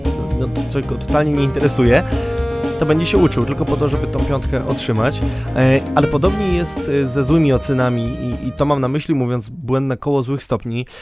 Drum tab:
CC |----------------|----------------|----------------|x---------------|
RD |x-x-x-x-x-x-x-x-|x-x-x-x-x-x-x-x-|x-x-x-x-x-x-----|----------------|
HH |----------------|----------------|----------------|--x-x-x-x-x-x-x-|
SD |o---o---o---o---|o---o---o---o-o-|o---o---o---o---|o---o---o---o-o-|
T1 |----------------|----------------|-------------o--|----------------|
T2 |----------------|----------------|--------------o-|----------------|
FT |----------------|----------------|---------------o|----------------|
BD |o-o-----o-----o-|o-o-----o-----o-|o-o-----o-------|o-o-----o-o---o-|

CC |----------------|
RD |----------------|
HH |x-x-x-x-x-x-x-x-|
SD |o---o---o---o---|
T1 |----------------|
T2 |----------------|
FT |----------------|
BD |o-o-----o-o---o-|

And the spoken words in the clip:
no, no coś go totalnie nie interesuje, to będzie się uczył tylko po to, żeby tą piątkę otrzymać. E, ale podobnie jest e, ze złymi ocenami i, to mam na myśli mówiąc błędne koło złych stopni,